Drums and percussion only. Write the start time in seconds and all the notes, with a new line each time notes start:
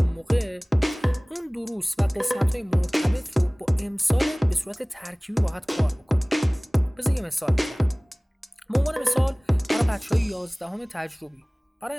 0.30 kick, closed hi-hat
0.41 closed hi-hat
0.62 closed hi-hat
0.72 kick
0.82 snare, clap, closed hi-hat
1.04 kick, cross-stick
1.14 closed hi-hat
1.36 closed hi-hat
1.67 closed hi-hat
1.99 kick, closed hi-hat
2.10 closed hi-hat
2.20 cross-stick
2.31 cross-stick, closed hi-hat
2.41 kick
2.52 closed hi-hat
2.73 kick
2.84 closed hi-hat
2.89 closed hi-hat
2.94 snare, clap, closed hi-hat
2.99 closed hi-hat
3.05 kick, closed hi-hat
3.15 open hi-hat
3.26 closed hi-hat
3.33 kick, closed hi-hat
3.36 closed hi-hat
3.40 closed hi-hat
3.68 kick, closed hi-hat
3.79 closed hi-hat
3.99 closed hi-hat
4.10 kick
4.20 snare, clap, closed hi-hat
4.42 kick
4.52 closed hi-hat
4.74 closed hi-hat
5.05 closed hi-hat
5.37 kick, closed hi-hat
5.48 closed hi-hat
5.68 snare, closed hi-hat
5.79 kick
5.89 closed hi-hat
6.11 kick
6.21 closed hi-hat
6.32 snare, clap
6.43 kick, closed hi-hat
6.53 open hi-hat
6.63 closed hi-hat
6.74 kick, closed hi-hat
7.06 kick, closed hi-hat
7.17 closed hi-hat
7.38 closed hi-hat
7.48 kick
7.58 snare, clap, closed hi-hat
7.80 kick
7.90 closed hi-hat
8.12 closed hi-hat
8.43 closed hi-hat
8.75 kick, closed hi-hat
8.86 closed hi-hat
8.96 cross-stick
9.07 cross-stick, closed hi-hat
9.17 kick
9.28 closed hi-hat
9.49 kick
9.60 closed hi-hat
9.65 closed hi-hat
9.70 snare, clap, closed hi-hat
9.75 closed hi-hat
9.81 kick, closed hi-hat
9.91 open hi-hat
10.02 closed hi-hat
10.09 kick, closed hi-hat, crash
10.16 closed hi-hat